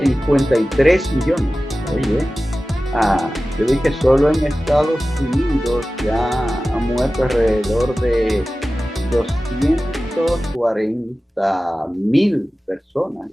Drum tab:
HH |x-xxx-xxx-xxxxox|x-xxxxxxxxxxxxox|x-xxx-xxx-xxxxox|x-xxxxxxxxxxxxox|
TB |xxxxxxxxxxxxxxxx|xxxxxxxxxxxxxxxx|xxxxxxxxxxxxxxxx|xxxxxxxxxxxxxxxx|
CP |----------------|----------------|----x-------x---|----x-------x---|
SD |----o-------o---|----o-------o---|----o-------o---|----o-------o---|
BD |o-------o-------|o-------o-o-----|o-------o-------|o-------o-o-----|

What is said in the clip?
53 millones. Oye, ah, yo vi que solo en Estados Unidos ya han muerto alrededor de 240 mil personas.